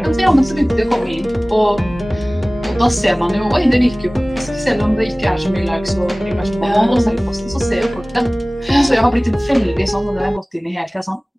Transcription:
Already playing: D#3 G3 F4
0.05 D#1 A#3, kick, closed hi-hat
0.27 D#1 G3, kick, open hi-hat
0.48 closed hi-hat
0.59 D#2
0.70 D#1 A#3, kick, closed hi-hat
0.92 snare, clap, closed hi-hat
1.02 C4, cross-stick
1.13 closed hi-hat
1.19 closed hi-hat
1.24 A#3, closed hi-hat
1.29 closed hi-hat
1.35 D#1, kick, closed hi-hat
1.42 closed hi-hat
1.49 closed hi-hat
1.78 F1 F3 G#3 F4, kick, closed hi-hat
1.99 G#3, closed hi-hat
2.10 C2, kick
2.21 closed hi-hat
2.32 F2
2.43 F1 G#3, kick, closed hi-hat
2.64 C2, snare, clap, closed hi-hat
2.75 A#3
2.86 F1, kick
2.97 G#3
3.08 closed hi-hat
3.29 G1 G#3, closed hi-hat
3.40 F1
3.51 F1 C4, kick, closed hi-hat
3.72 F1 G#3, kick, closed hi-hat
3.94 closed hi-hat
4.15 F1 C4, kick, closed hi-hat
4.37 snare, clap, closed hi-hat
4.48 D4
4.59 closed hi-hat
4.69 C4, closed hi-hat
4.80 F1, kick, closed hi-hat
5.23 D#1 D#3 G3, kick, closed hi-hat
5.45 F1 G3, closed hi-hat
5.56 D#1, kick
5.66 closed hi-hat
5.88 D#1 G3, kick, closed hi-hat
6.10 snare, clap, closed hi-hat
6.21 G#3
6.31 D#1, kick
6.42 G3
6.53 closed hi-hat
6.75 G3, closed hi-hat
6.96 D#1 A#3, kick, closed hi-hat
7.17 D#1 G3, kick, open hi-hat
7.39 closed hi-hat
7.50 D#2
7.60 D#1 A#3, kick, closed hi-hat
7.82 snare, clap, closed hi-hat
7.93 C4, cross-stick
8.04 closed hi-hat
8.09 closed hi-hat
8.15 A#3, closed hi-hat
8.20 closed hi-hat
8.25 D#1, kick, closed hi-hat
8.33 closed hi-hat
8.40 closed hi-hat
8.69 F1 F4, kick
8.90 G#4
9.01 C2, kick
9.23 F2
9.33 F1 G#4, kick
9.55 C2, snare, clap
9.65 A#4
9.77 F1, kick
9.88 G#4
10.20 G1 G#4
10.31 F1

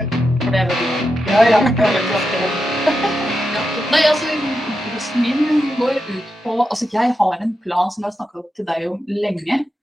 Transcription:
0.12 E2 B2
0.41 E2 B2
0.70 E2 B2 E3
1.00 E2 B2
1.28 A2 E3 A3
1.56 E2 B2
1.84 F#2 C#3 F#3
2.13 C#2 G#2 C#3
3.28 C#2 G#2 C#3
3.56 C#2 G#2 C#3
3.86 C#2 G#2 C#3
4.15 C#2 G#2 C#3
4.43 C#2 G#2 C#3
4.72 C#2 G#2 C#3
5.00 C#2 G#2 C#3
5.29 C#2 G#2 C#3
5.58 A2 E3 A3
5.86 A2 E3 A3
6.15 A2 E3 A3
6.43 A2 E3 A3
6.71 A2 E3 A3
7.01 A2 E3 A3
7.29 A2 E3 A3
7.58 A2 E3 A3

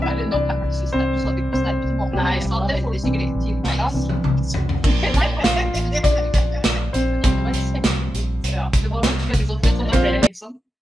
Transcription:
Already playing: C2 E3 C4 D4
0.02 E4 E5
0.32 C2 D4 D5
0.64 C2
0.93 C2 C4 C5
1.24 C2
1.53 C2 C4 C5
1.84 C2
2.13 C2 G3 G4
2.44 C2
2.74 C2
3.03 C2 E3 C4 D4
3.34 A#1
3.64 C2, snare
3.94 C2 E3 C4 D4
4.09 high tom
4.24 C2, mid tom
4.54 C2, floor tom
4.69 floor tom
4.83 A#1 F3 A#3 D4, kick, crash
5.14 A#1, kick, closed hi-hat
5.43 A#1 F4 F5, snare, closed hi-hat
5.74 A1, closed hi-hat
6.03 A#1 D4 D5, kick, closed hi-hat
6.34 A#1, kick, closed hi-hat
6.64 A#1, snare, closed hi-hat
6.93 A#1 C4 C5, closed hi-hat
7.24 C2 F3 G3 C4 C5, kick, closed hi-hat
7.54 C2, closed hi-hat
7.84 C2, snare, closed hi-hat
8.14 A#1, closed hi-hat
8.44 C2, closed hi-hat
8.73 C2, kick, closed hi-hat
9.03 C2, snare, closed hi-hat
9.18 snare
9.33 C2, kick, closed hi-hat
9.63 A#1 F3 A#3 D4, kick, closed hi-hat
9.92 A#1 C4 F4 C5, kick, closed hi-hat
10.22 A#1 D4 D5, snare, clap, closed hi-hat

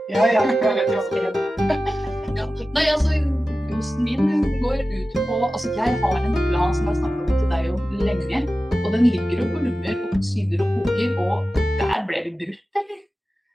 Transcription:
Already playing: G3 A#4 C5
0.15 G3 G4 C5
0.39 G4 C5
0.63 G4 C5
0.87 G3 G4 A#4
1.11 G4 A#4
1.34 E4 G4 A#4
1.57 G1 G3 G4
2.07 D4
2.28 G1 D4
2.77 D4
3.00 D2 D3
3.47 D4
3.71 A3
4.18 G3
4.43 F1 F3 A4
5.15 F1 A3 C5
5.64 F4
5.86 C2 C3 A4
6.11 G4
6.33 D#4 F4
6.57 D#3
7.04 D3
7.28 C2 C3 C4
7.77 C4
8.00 C2 G3 A#4
8.47 G4
8.71 F2 F3 A4
9.17 F4
9.41 A3 A4
9.87 F4
10.12 G2 G3
10.59 G4
10.84 G2 B3 A#4
11.54 D2 D3 A4
11.81 G4

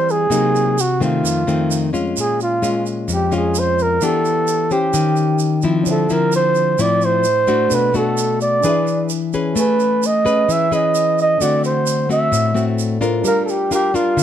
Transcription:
Already playing: E3 G3 C4 E4 C5
0.09 G#4, shaker
0.30 C3 F#3 A#3 D#4, shaker
0.56 shaker
0.78 F#4, shaker
1.00 D#3 A3 C4 F4, shaker
1.23 F2, shaker
1.47 D#3 A3 C4, shaker
1.71 shaker
1.93 G#3 C#4 F4, shaker
2.17 A#2 G#4, shaker
2.40 F4, shaker
2.62 G#3 C#4 F4, shaker
2.86 shaker
3.08 F2, shaker
3.13 G4
3.31 G#3 C#4 F4, shaker
3.37 G#4
3.55 shaker
3.59 C5
3.79 A#4, shaker
4.01 E3 B3 D4 G4 A4, shaker
4.25 shaker
4.48 shaker
4.71 C#4 G4 C5, shaker
4.94 D#3, shaker
5.16 shaker
5.39 shaker
5.62 F3 C4 E4, shaker
5.83 D3 D4, shaker
5.87 A4 C5 E5
6.10 F3 C4 E4 A#4, shaker
6.32 C5, shaker
6.55 shaker
6.79 A2 F3 C4 E4 D5, shaker
7.01 C5, shaker
7.24 shaker
7.48 A3 D4 F#4, shaker
7.69 B2 D4 A4 B4, shaker
7.74 B4 F#5
7.94 A3 D4 F#4 A4, shaker
8.18 shaker
8.41 D5, shaker
8.60 E3 D4 G#4, shaker
8.64 G#4 B4 E5
8.87 shaker
9.09 shaker
9.33 C#4 G#4 B4, shaker
9.53 A3 C#4, shaker
9.58 B4 G#5
9.80 shaker
10.03 D#5, shaker
10.25 C#4 G#4 B4, shaker
10.48 E3 E5, shaker
10.71 C#4 G#4 B4 D#5, shaker
10.95 shaker
11.18 D#5, shaker
11.38 D3 A3 C4 D4 A4 C5, shaker
11.42 F#4 D5 F#5
11.64 C5, shaker
11.87 shaker
12.09 A3 C4 F#4 E5, shaker
12.32 A2, shaker
12.54 A3 C4 F#4, shaker
12.79 shaker
13.01 D4 F4 A4 A#4 C5 D5, shaker
13.22 G3 D4 G4, shaker
13.26 A#4 F5
13.45 A4, shaker
13.50 G4
13.71 D4 F4 G4 A#4, shaker
13.94 D4 F4 A#4, shaker
14.17 D3, shaker

